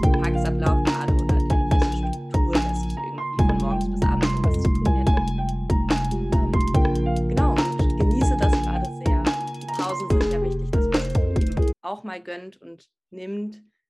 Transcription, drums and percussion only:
0.03 kick loud
0.03 closed hi-hat medium
0.14 cross-stick loud
0.24 closed hi-hat medium
0.45 closed hi-hat medium
0.66 kick loud
0.66 closed hi-hat medium
0.87 snare loud
0.87 clap medium
0.87 closed hi-hat medium
0.94 closed hi-hat medium
1.01 closed hi-hat medium
1.08 kick loud
1.08 closed hi-hat soft
1.19 closed hi-hat medium
1.29 kick loud
1.29 closed hi-hat medium
1.40 closed hi-hat soft
1.50 kick loud
1.50 closed hi-hat medium
1.71 kick loud
1.71 closed hi-hat medium
1.82 cross-stick loud
1.82 snare medium
1.92 closed hi-hat medium
2.13 closed hi-hat medium
2.34 kick loud
2.34 closed hi-hat medium
2.54 snare loud
2.54 clap medium
2.54 closed hi-hat medium
2.62 closed hi-hat medium
2.69 closed hi-hat medium
2.76 closed hi-hat soft
2.83 closed hi-hat medium
2.90 closed hi-hat medium
3.39 kick loud
3.39 closed hi-hat medium
3.49 cross-stick loud
3.60 closed hi-hat medium
3.81 closed hi-hat medium
4.02 kick medium
4.02 closed hi-hat medium
4.22 snare loud
4.22 clap medium
4.22 closed hi-hat medium
4.30 closed hi-hat medium
4.37 closed hi-hat medium
4.44 kick medium
4.44 closed hi-hat medium
4.54 closed hi-hat medium
4.65 kick loud
4.65 closed hi-hat medium
4.75 closed hi-hat soft
4.85 kick medium
4.85 closed hi-hat medium
5.07 kick loud
5.07 closed hi-hat medium
5.17 cross-stick loud
5.28 closed hi-hat medium
5.49 closed hi-hat medium
5.70 kick medium
5.70 closed hi-hat medium
5.90 snare loud
5.90 clap medium
5.90 closed hi-hat medium
5.98 closed hi-hat medium
6.05 closed hi-hat medium
6.11 closed hi-hat medium
6.33 kick loud
6.33 closed hi-hat medium
6.54 kick medium
6.54 closed hi-hat soft
6.61 closed hi-hat medium
6.68 closed hi-hat medium
6.75 kick loud
6.75 closed hi-hat medium
6.85 cross-stick loud
6.96 closed hi-hat medium
7.17 closed hi-hat medium
7.38 kick medium
7.38 closed hi-hat medium
7.58 snare loud
7.58 clap medium
7.58 closed hi-hat medium
7.65 closed hi-hat medium
7.72 closed hi-hat medium
7.79 kick medium
7.79 closed hi-hat medium
7.90 closed hi-hat medium
8.00 kick loud
8.00 closed hi-hat medium
8.11 closed hi-hat soft
8.21 kick medium
8.21 closed hi-hat medium
8.42 kick loud
8.42 closed hi-hat medium
8.53 cross-stick loud
8.53 snare medium
8.64 closed hi-hat medium
8.85 closed hi-hat medium
9.05 kick loud
9.05 closed hi-hat medium
9.26 snare loud
9.26 clap medium
9.26 closed hi-hat medium
9.33 closed hi-hat medium
9.40 closed hi-hat medium
9.47 closed hi-hat soft
9.54 closed hi-hat medium
9.61 closed hi-hat medium
9.68 closed hi-hat medium
9.74 closed hi-hat medium
9.75 closed hi-hat medium
9.79 snare medium
9.79 closed hi-hat medium
9.82 closed hi-hat medium
9.84 closed hi-hat medium
9.89 closed hi-hat medium
9.89 open hi-hat medium
10.00 closed hi-hat medium
10.10 kick loud
10.10 closed hi-hat medium
10.21 cross-stick loud
10.21 snare medium
10.31 closed hi-hat medium
10.52 closed hi-hat medium
10.73 kick medium
10.73 closed hi-hat medium
10.93 snare loud
10.93 clap medium
10.93 closed hi-hat medium
10.99 closed hi-hat medium
11.05 closed hi-hat medium
11.10 closed hi-hat soft
11.15 kick medium
11.15 closed hi-hat medium
11.36 kick loud
11.36 closed hi-hat medium
11.41 closed hi-hat medium
11.47 closed hi-hat medium
11.52 closed hi-hat medium
11.57 kick medium
11.57 closed hi-hat soft
11.62 closed hi-hat medium
11.68 closed hi-hat medium

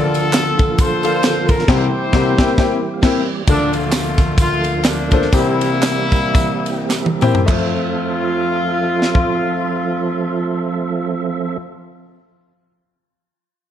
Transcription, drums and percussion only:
0.14 ride medium
0.14 tambourine medium
0.33 snare loud
0.33 clap loud
0.33 ride medium
0.33 tambourine loud
0.59 kick loud
0.59 ride medium
0.59 tambourine medium
0.78 kick loud
0.78 ride medium
0.78 tambourine loud
1.03 ride medium
1.03 tambourine medium
1.23 snare loud
1.23 clap medium
1.23 ride medium
1.23 tambourine medium
1.48 kick loud
1.48 ride medium
1.48 tambourine medium
1.59 snare soft
1.68 kick loud
1.68 snare loud
1.68 crash medium
2.13 kick loud
2.13 snare loud
2.38 kick loud
2.38 snare loud
2.58 kick loud
2.58 snare loud
3.03 kick loud
3.03 snare loud
3.03 crash medium
3.47 kick loud
3.47 ride medium
3.47 tambourine medium
3.73 ride medium
3.73 tambourine medium
3.92 snare loud
3.92 clap loud
3.92 ride medium
3.92 tambourine loud
4.18 kick loud
4.18 snare soft
4.18 ride medium
4.18 tambourine medium
4.38 kick loud
4.38 ride medium
4.38 tambourine medium
4.64 ride medium
4.64 tambourine medium
4.84 snare loud
4.84 clap medium
4.84 ride medium
4.84 tambourine medium
5.11 kick loud
5.11 ride medium
5.11 tambourine medium
5.22 snare soft
5.33 kick loud
5.33 ride medium
5.33 tambourine medium
5.61 ride medium
5.61 tambourine medium
5.82 snare loud
5.82 clap loud
5.82 ride medium
5.82 tambourine loud
6.12 kick loud
6.12 ride medium
6.12 tambourine medium
6.35 kick loud
6.35 ride medium
6.35 tambourine medium
6.66 ride medium
6.66 tambourine medium
6.90 snare medium
6.90 clap medium
6.90 tambourine medium
7.06 high tom medium
7.21 mid tom loud
7.21 tambourine medium
7.35 floor tom loud
7.48 kick loud
7.48 clap medium
7.48 crash medium
9.02 snare medium
9.15 kick medium

